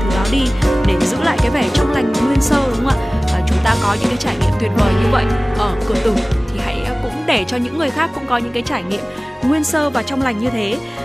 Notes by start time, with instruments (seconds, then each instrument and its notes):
Already playing: upright bass G1, synth drone F#3 F#5, felt piano D4 F#4 A4
0.08 snare, tabla na
0.24 closed hi-hat, tabla na
0.46 closed hi-hat
0.62 felt piano D4 F#4 C5, kick, closed hi-hat, tabla na
0.84 kick, tabla na
1.00 snare, closed hi-hat, tabla na
1.23 snare
1.38 kick, closed hi-hat, tabla na
1.60 snare, tabla na
1.74 felt piano D4 F#4, kick, closed hi-hat, tabla na
1.81 felt piano A4
2.13 snare, closed hi-hat, tabla na
2.35 upright bass G1, kick, tabla na
2.52 snare, closed hi-hat, tabla na
2.74 closed hi-hat
2.90 kick, closed hi-hat, tabla na
3.11 upright bass D2, tabla na
3.28 closed hi-hat, tabla na
3.51 snare
3.66 upright bass G1, open hi-hat, tabla na
3.87 tabla na
4.03 snare, closed hi-hat, tabla na
4.26 snare
4.41 upright bass G2, kick, closed hi-hat, tabla na
4.64 tabla na
4.76 upright bass G1, felt piano A#3, kick, crash
4.81 felt piano G4
4.86 felt piano A4
5.94 snare
6.16 snare
6.31 kick